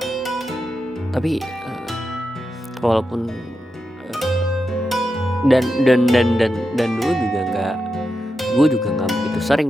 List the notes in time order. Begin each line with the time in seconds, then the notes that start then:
0.01 B2 C5
0.25 B4
0.41 B4
0.48 F#3 B3 D#4 A4
0.96 F#2
1.41 B3 G4 D#5
1.88 B2 E4
2.35 F#3 B3 D#5
2.82 F#2
3.27 F#3 B3 D#5
3.74 F#3 B3 D#4
4.13 D#5
4.21 F#2 C5
4.67 F#3 A3 C4
4.91 B4
5.14 F#2
5.60 F#3 A3 C4 C5
6.08 F#2 A4
6.54 F#3 A3 C4
6.78 G4
7.00 F#2 F#4
7.46 F#3 A3 C4
7.93 F#3 A3 C4
8.39 A2 C5
8.86 E3 A3 C#4
9.09 B4
9.32 E2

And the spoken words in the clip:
tapi uh, walaupun uh, dan dan dan dan dan dulu juga nggak gue juga nggak begitu sering